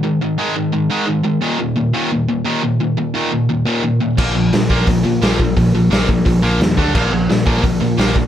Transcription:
<<
  \new Staff \with { instrumentName = "Distorted electric guitar" } { \clef bass \time 4/4 \key bes \mixolydian \tempo 4 = 174 <aes, ees>8 <aes, ees>8 <aes, ees aes>8 <aes, ees>8 <aes, ees>8 <aes, ees aes>8 <aes, ees>8 <aes, ees>8 | <ees, bes, ees>8 <ees, bes,>8 <ees, bes,>8 <ees, bes, ees>8 <ees, bes,>8 <ees, bes,>8 <ees, bes, ees>8 <ees, bes,>8 | <ees, bes,>8 <ees, bes,>8 <ees, bes, ees>8 <ees, bes,>8 <ees, bes,>8 <ees, bes, ees>8 <ees, bes,>8 <ees, bes,>8 | <bes, f bes>8 <bes, f>8 <bes, f>8 <bes, f bes>8 <bes, f>8 <bes, f>8 <bes, f bes>8 <bes, f>8 |
<bes, f>8 <bes, f>8 <bes, f bes>8 <bes, f>8 <bes, f>8 <bes, f bes>8 <bes, f>8 <d a d'>8 | <bes, f bes>8 <bes, f>8 <bes, f>8 <bes, f bes>8 <bes, f>8 <bes, f>8 <bes, f bes>8 <bes, f>8 | }
  \new Staff \with { instrumentName = "Picked electric bass" } { \clef bass \time 4/4 \key bes \mixolydian r1 | r1 | r1 | bes,,8 bes,,8 bes,,4 bes,,8 bes,8 bes,,8 bes,,8 |
bes,,8 bes,,8 bes,,8 bes,,8 bes,,8 bes,,8 ees,8 d,8 | bes,,8 bes,,8 bes,,4 bes,,8 bes,8 bes,,8 bes,,8 | }
  \new DrumStaff \with { instrumentName = "Drums" } \drummode { \time 4/4 r4 r4 r4 r4 | r4 r4 r4 r4 | r4 r4 r4 r4 | <cymc bd>4 <hho sn>8 bd8 <hho bd>4 <hho sn>8 bd8 |
<hho bd>4 <hho sn>8 bd8 <hho bd>4 <hho sn>8 bd8 | <cymc bd>4 <hho sn>8 bd8 <hho bd>4 <hho sn>8 bd8 | }
>>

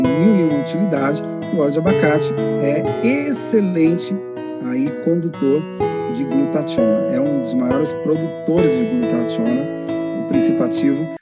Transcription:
<<
  \new Staff \with { instrumentName = "Nylon-string guitar" } { \time 3/4 \key e \major \tempo 4 = 65 b'2 a'4 | gis'4 fis'4. r8 | gis'4 cis''4 b'4 | a'2 e'4 | }
  \new Staff \with { instrumentName = "Nylon-string guitar" } { \time 3/4 \key e \major e8 e'8 gis8 e'8 cis8 <a e'>8 | b,8 dis'8 b8 dis'8 b8 fis8 | e8 e'8 b8 e'8 b8 e'8 | e8 e'8 cis'8 e'8 cis'8 e'8 | }
>>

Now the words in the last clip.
mil e uma utilidades, e o óleo de abacate é excelente aí condutor de glutationa. É um dos maiores produtores de glutationa, o princípio ativo